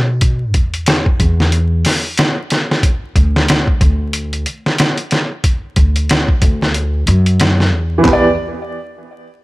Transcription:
0.00 0.55 B2 medium
0.21 kick loud
0.21 closed hi-hat medium
0.54 1.18 E2 medium
0.54 kick medium
0.54 closed hi-hat medium
0.74 closed hi-hat soft
0.86 snare loud
0.86 closed hi-hat medium
1.06 kick medium
1.20 1.83 E2 medium
1.20 kick loud
1.20 closed hi-hat medium
1.40 snare soft
1.52 closed hi-hat medium
1.85 snare soft
1.85 open hi-hat medium
2.17 snare loud
2.17 closed hi-hat medium
2.50 snare soft
2.50 closed hi-hat medium
2.71 snare soft
2.83 kick loud
2.83 closed hi-hat medium
3.16 3.78 D2 medium
3.16 kick medium
3.16 closed hi-hat medium
3.36 snare medium
3.48 snare loud
3.48 closed hi-hat medium
3.67 kick medium
3.81 4.44 D2 medium
3.81 kick loud
3.81 closed hi-hat medium
4.13 closed hi-hat medium
4.33 closed hi-hat soft
4.46 closed hi-hat medium
4.66 snare soft
4.78 snare loud
4.78 closed hi-hat medium
4.98 closed hi-hat soft
5.11 snare medium
5.11 closed hi-hat medium
5.44 kick loud
5.44 closed hi-hat medium
5.76 6.39 D2 medium
5.76 kick medium
5.76 closed hi-hat medium
5.96 closed hi-hat soft
6.09 snare loud
6.09 closed hi-hat medium
6.28 kick loud
6.42 7.05 D2 medium
6.42 kick loud
6.42 closed hi-hat medium
6.62 snare soft
6.74 closed hi-hat medium
7.07 7.73 F#2 loud
7.07 closed hi-hat medium
7.26 closed hi-hat soft
7.40 snare loud
7.40 closed hi-hat medium
7.60 snare soft
7.73 8.02 E2 medium
7.98 8.27 E3 medium
8.03 8.36 E2 medium
8.03 8.29 B3 medium
8.03 kick medium
8.03 clap medium
8.03 floor tom loud
8.08 8.32 G4 medium
8.13 8.35 D5 medium

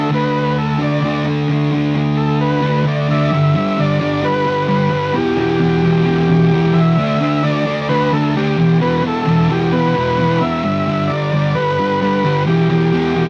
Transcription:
0.00 0.12 A3 medium
0.00 0.13 D4 medium
0.00 0.11 A4 loud
0.10 1.00 D3 medium
0.10 0.81 A3 medium
0.10 0.78 D4 medium
0.15 0.58 B4 medium
0.58 0.80 A4 medium
0.78 1.04 D4 medium
0.78 1.26 D5 loud
0.82 1.02 A3 medium
1.01 1.47 D3 medium
1.01 1.27 A3 medium
1.01 1.24 D4 loud
1.25 1.49 A3 medium
1.25 1.51 D4 medium
1.48 1.93 D3 medium
1.48 1.74 A3 medium
1.48 1.71 D4 loud
1.72 1.94 A3 medium
1.72 1.97 D4 medium
1.94 2.82 D3 medium
1.94 2.65 A3 medium
1.94 2.61 D4 medium
2.17 2.40 A4 medium
2.41 2.85 B4 medium
2.62 2.85 A3 medium
2.62 2.86 D4 medium
2.84 3.29 D3 medium
2.84 3.11 A3 loud
2.84 3.07 D4 medium
2.88 3.09 D5 medium
3.08 3.32 A3 medium
3.08 3.30 D4 medium
3.08 3.32 D5 loud
3.08 3.81 E5 medium
3.31 3.54 G2 loud
3.31 3.54 D3 medium
3.31 3.56 G3 medium
3.55 3.77 G2 medium
3.55 3.77 D3 medium
3.55 3.79 G3 medium
3.78 3.98 G2 medium
3.78 3.99 D3 loud
3.78 4.01 G3 loud
3.78 4.26 D5 loud
4.00 4.21 G2 medium
4.00 4.22 D3 medium
4.00 4.23 G3 loud
4.22 4.44 G2 loud
4.22 4.44 D3 medium
4.22 4.45 G3 loud
4.22 4.67 B4 loud
4.45 4.67 G2 medium
4.45 4.68 D3 medium
4.45 4.68 G3 medium
4.68 4.90 G2 medium
4.68 4.91 D3 medium
4.68 4.91 G3 loud
4.68 5.16 B4 medium
4.91 5.13 G2 medium
4.91 5.13 D3 loud
4.91 5.14 G3 loud
5.14 5.35 E2 loud
5.14 5.36 B2 loud
5.14 5.36 E3 loud
5.14 5.39 G4 loud
5.36 5.59 E2 medium
5.36 5.59 B2 medium
5.36 5.60 E3 medium
5.41 6.80 G4 loud
5.60 5.83 E2 medium
5.60 5.83 B2 loud
5.60 5.84 E3 loud
5.84 6.04 E2 medium
5.84 6.05 B2 medium
5.84 6.05 E3 medium
6.06 6.27 E2 medium
6.06 6.28 B2 loud
6.06 6.29 E3 loud
6.28 6.51 E2 loud
6.28 6.52 B2 medium
6.28 6.53 E3 loud
6.52 6.72 E2 medium
6.52 6.73 B2 medium
6.52 6.74 E3 loud
6.74 6.96 E2 loud
6.74 6.96 B2 medium
6.74 6.96 E3 loud
6.74 7.45 E5 loud
6.97 7.19 D3 medium
6.97 7.20 A3 loud
6.97 7.21 D4 loud
7.20 7.42 D3 medium
7.20 7.42 A3 medium
7.20 7.43 D4 medium
7.43 7.64 D3 medium
7.43 7.65 A3 loud
7.43 7.66 D4 loud
7.43 7.81 D5 loud
7.66 7.88 D3 medium
7.66 7.88 A3 medium
7.66 7.89 D4 loud
7.82 7.88 D5 medium
7.89 8.11 D3 medium
7.89 8.11 A3 loud
7.89 8.12 D4 loud
7.89 8.13 B4 loud
8.12 8.33 D3 medium
8.12 8.34 A3 medium
8.12 8.36 D4 loud
8.12 8.29 A4 loud
8.30 8.36 A4 medium
8.35 8.56 D3 medium
8.35 8.57 A3 medium
8.35 8.57 D4 loud
8.35 8.78 G4 medium
8.57 8.79 E2 loud
8.57 8.80 B2 loud
8.57 8.81 E3 loud
8.80 9.01 E2 medium
8.80 9.02 B2 loud
8.80 9.02 E3 loud
8.80 8.96 B4 loud
8.98 9.04 B4 medium
9.02 9.24 E2 medium
9.02 9.25 B2 medium
9.02 9.26 E3 loud
9.07 9.52 A4 loud
9.26 9.48 E2 medium
9.26 9.48 B2 medium
9.26 9.49 E3 loud
9.49 9.71 E2 medium
9.49 9.72 B2 medium
9.49 9.73 E3 medium
9.49 9.74 G4 medium
9.72 9.94 E2 loud
9.72 9.95 B2 loud
9.72 9.96 E3 loud
9.72 10.43 B4 loud
9.95 10.17 E2 medium
9.95 10.17 B2 loud
9.95 10.18 E3 medium
10.18 10.39 E2 medium
10.18 10.41 B2 medium
10.18 10.41 E3 loud
10.40 10.62 E2 medium
10.40 10.63 B2 medium
10.40 10.63 E3 loud
10.40 11.12 E5 loud
10.63 10.86 G2 loud
10.63 10.87 D3 loud
10.63 10.88 G3 loud
10.87 11.09 G2 loud
10.87 11.10 D3 medium
10.87 11.11 G3 medium
11.07 11.31 G2 loud
11.07 11.32 D3 medium
11.07 11.33 G3 loud
11.07 11.56 D5 medium
11.32 11.53 G2 medium
11.32 11.54 D3 medium
11.32 11.55 G3 loud
11.55 11.77 G2 loud
11.55 11.78 D3 loud
11.55 11.79 G3 loud
11.55 12.00 B4 loud
11.78 12.00 G2 loud
11.78 12.00 D3 loud
11.78 12.01 G3 loud
12.01 12.23 G2 medium
12.01 12.23 D3 medium
12.01 12.24 G3 loud
12.01 12.44 B4 medium
12.24 12.46 G2 medium
12.24 12.46 D3 medium
12.24 12.46 G3 loud
12.46 12.68 E2 loud
12.46 12.68 B2 loud
12.46 12.69 E3 loud
12.46 12.68 G4 loud
12.69 12.91 E2 medium
12.69 12.92 B2 medium
12.69 12.93 E3 loud
12.69 13.29 G4 medium
12.93 13.14 E2 loud
12.93 13.15 B2 loud
12.93 13.16 E3 loud
13.16 13.29 E2 medium
13.16 13.29 B2 loud
13.16 13.29 E3 medium

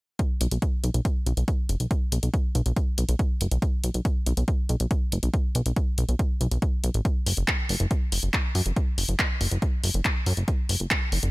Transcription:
0.19 kick loud
0.19 closed hi-hat medium
0.41 0.47 B1 medium
0.41 closed hi-hat medium
0.51 0.58 B1 medium
0.51 closed hi-hat medium
0.62 kick loud
0.62 closed hi-hat medium
0.84 0.90 B1 medium
0.84 closed hi-hat medium
0.94 1.01 B1 medium
0.94 closed hi-hat medium
1.05 kick loud
1.05 closed hi-hat medium
1.26 1.33 B1 medium
1.26 closed hi-hat medium
1.37 1.44 B1 medium
1.37 closed hi-hat medium
1.48 kick loud
1.48 closed hi-hat medium
1.69 1.76 F#1 medium
1.69 closed hi-hat medium
1.80 1.87 B1 medium
1.80 closed hi-hat medium
1.91 kick loud
1.91 closed hi-hat medium
2.12 2.19 B1 medium
2.12 closed hi-hat medium
2.23 2.30 B1 medium
2.23 closed hi-hat medium
2.34 kick loud
2.34 closed hi-hat medium
2.55 2.62 B1 medium
2.55 closed hi-hat medium
2.66 2.72 B1 medium
2.66 closed hi-hat medium
2.77 kick loud
2.77 closed hi-hat medium
2.98 3.05 B1 medium
2.98 closed hi-hat medium
3.09 3.15 B1 medium
3.09 closed hi-hat medium
3.19 kick loud
3.19 closed hi-hat medium
3.41 3.47 F#1 medium
3.41 closed hi-hat medium
3.51 3.58 B1 medium
3.51 closed hi-hat medium
3.62 kick loud
3.62 closed hi-hat medium
3.84 3.90 B1 medium
3.84 closed hi-hat medium
3.94 4.01 B1 medium
3.94 closed hi-hat medium
4.05 kick loud
4.05 closed hi-hat medium
4.26 4.33 B1 medium
4.26 closed hi-hat medium
4.37 4.44 B1 medium
4.37 closed hi-hat medium
4.48 kick loud
4.48 closed hi-hat medium
4.69 4.76 B1 medium
4.69 closed hi-hat medium
4.80 4.87 B1 medium
4.80 closed hi-hat medium
4.91 kick loud
4.91 closed hi-hat medium
5.12 5.19 F#1 medium
5.12 closed hi-hat medium
5.23 5.30 B1 medium
5.23 closed hi-hat medium
5.34 kick loud
5.34 closed hi-hat medium
5.55 5.62 B1 medium
5.55 closed hi-hat medium
5.66 5.72 B1 medium
5.66 closed hi-hat medium
5.76 kick loud
5.76 closed hi-hat medium
5.98 6.05 B1 medium
5.98 closed hi-hat medium
6.09 6.15 B1 medium
6.09 closed hi-hat medium
6.19 kick loud
6.19 closed hi-hat medium
6.41 6.47 B1 medium
6.41 closed hi-hat medium
6.51 6.58 B1 medium
6.51 closed hi-hat medium
6.62 kick loud
6.62 closed hi-hat medium
6.84 6.90 B1 medium
6.84 closed hi-hat medium
6.94 7.01 A1 medium
6.94 closed hi-hat medium
7.05 kick loud
7.05 closed hi-hat medium
7.26 7.33 F#1 medium
7.26 open hi-hat loud
7.37 7.44 F#1 medium
7.37 closed hi-hat medium
7.48 kick loud
7.48 clap loud
7.48 closed hi-hat medium
7.69 7.76 F#1 medium
7.69 open hi-hat medium
7.80 7.87 F#1 medium
7.80 closed hi-hat medium
7.91 kick loud
7.91 closed hi-hat medium
8.12 8.19 F#1 medium
8.12 open hi-hat loud
8.23 8.30 F#1 medium
8.23 closed hi-hat medium
8.34 kick loud
8.34 clap loud
8.34 closed hi-hat medium
8.55 8.62 F#2 medium
8.55 open hi-hat medium
8.66 8.72 F#1 medium
8.66 closed hi-hat medium
8.76 kick loud
8.76 closed hi-hat medium
8.98 9.05 F#1 medium
8.98 open hi-hat medium
9.09 9.15 F#1 medium
9.09 closed hi-hat medium
9.19 kick loud
9.19 clap loud
9.19 closed hi-hat medium
9.41 9.47 F#1 medium
9.41 open hi-hat medium
9.51 9.58 F#1 medium
9.51 closed hi-hat medium
9.62 kick loud
9.62 closed hi-hat medium
9.84 9.90 F#1 medium
9.84 open hi-hat loud
9.94 10.01 F#1 medium
9.94 closed hi-hat medium
10.05 kick loud
10.05 clap loud
10.05 closed hi-hat medium
10.26 10.33 F#2 medium
10.26 open hi-hat medium
10.37 10.44 F#1 medium
10.37 closed hi-hat medium
10.48 kick loud
10.48 closed hi-hat medium
10.69 10.76 F#1 medium
10.69 open hi-hat loud
10.80 10.87 F#1 medium
10.80 closed hi-hat medium
10.91 kick loud
10.91 clap loud
10.91 closed hi-hat medium
11.12 11.19 F#1 medium
11.12 open hi-hat medium
11.23 11.30 F#1 medium
11.23 closed hi-hat medium

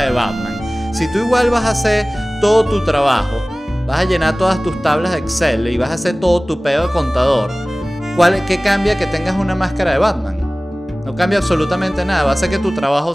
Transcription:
0.00 1.09 A4 medium
0.06 0.58 E2 medium
0.06 0.57 A2 medium
0.06 0.91 A3 medium
0.06 0.58 F5 loud
0.39 1.41 C#4 medium
0.58 1.09 D2 medium
0.58 1.08 A2 medium
0.58 0.90 G5 medium
0.92 2.12 A3 medium
0.92 1.65 A5 loud
1.09 1.61 C#2 medium
1.09 1.59 A2 medium
1.09 2.11 A4 medium
1.42 2.11 C#4 medium
1.59 2.13 B1 medium
1.59 1.93 B2 medium
1.59 2.16 G5 medium
1.94 2.14 C#3 medium
2.13 2.65 A1 medium
2.13 2.64 D2 medium
2.13 3.15 A3 medium
2.13 2.65 F#5 loud
2.47 3.16 D4 medium
2.64 2.96 F#1 medium
2.64 2.97 E2 medium
2.64 3.18 D5 medium
2.97 3.15 F#2 medium
2.97 muted upright bass stroke soft
3.16 3.48 G1 medium
3.16 3.68 G2 medium
3.16 4.01 B3 medium
3.16 3.47 C5 medium
3.48 4.19 D4 medium
3.48 3.84 B4 medium
3.48 muted upright bass stroke soft
3.68 4.19 B1 medium
3.68 4.19 G2 medium
3.99 5.71 C#5 medium
4.03 4.20 B3 medium
4.20 4.70 A1 medium
4.20 4.71 A2 medium
4.20 5.01 A3 medium
4.56 5.53 C#4 medium
4.71 5.22 E2 medium
4.71 5.21 A2 medium
5.02 6.06 A3 medium
5.22 5.74 C#2 medium
5.22 5.72 A2 medium
5.22 6.28 E4 medium
5.55 6.24 C#4 medium
5.73 6.25 D#2 medium
5.73 6.26 A2 medium
6.07 6.24 A3 medium
6.24 6.78 D2 medium
6.24 6.77 D2 medium
6.24 7.10 A3 medium
6.60 7.65 D4 medium
6.79 7.29 C#2 medium
6.79 7.46 D5 loud
7.12 7.23 G3 medium
7.23 8.13 A3 soft
7.30 7.80 B1 medium
7.30 7.81 D2 medium
7.30 8.32 A4 medium
7.48 7.65 F5 medium
7.65 8.67 D4 medium
7.65 7.84 C5 medium
7.82 8.32 A1 medium
7.82 8.32 D2 medium
7.82 7.99 A4 medium
8.00 8.21 F4 medium
8.14 8.31 A3 medium
8.19 9.68 G4 loud
8.32 8.83 G1 medium
8.32 8.84 G2 medium
8.32 9.17 B3 medium
8.67 9.36 D4 medium
8.85 9.34 A1 loud
8.85 9.35 G2 medium
9.18 10.38 B3 medium
9.35 9.86 B1 medium
9.35 9.87 G2 medium
9.35 9.69 D4 medium
9.70 10.40 D4 medium
9.87 10.37 C#2 medium
9.87 10.19 F#2 medium
10.20 10.38 E2 medium
10.38 10.88 D2 medium
10.38 10.91 D2 medium
10.38 11.22 A3 medium
10.38 10.71 D4 medium
10.38 11.41 F#4 medium
10.71 11.73 D4 medium
10.89 11.38 A1 loud
10.89 11.40 D2 medium
11.22 12.23 A3 medium
11.39 11.90 B1 medium
11.39 11.93 D2 medium
11.39 11.56 E4 medium
11.39 11.94 D5 loud
11.56 12.43 F#4 medium
11.74 12.42 D4 medium
11.91 12.42 C#2 medium
11.91 12.28 A4 medium
12.23 12.44 A3 medium
12.23 12.62 C5 medium
12.44 12.85 D2 medium
12.44 12.85 A3 medium
12.61 12.85 A4 medium
12.76 12.85 D4 medium

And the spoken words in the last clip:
de Batman, si tú igual vas a hacer todo tu trabajo, vas a llenar todas tus tablas de Excel y vas a hacer todo tu pedo de contador, ¿cuál, ¿qué cambia que tengas una máscara de Batman? No cambia absolutamente nada. Va a hacer que tu trabajo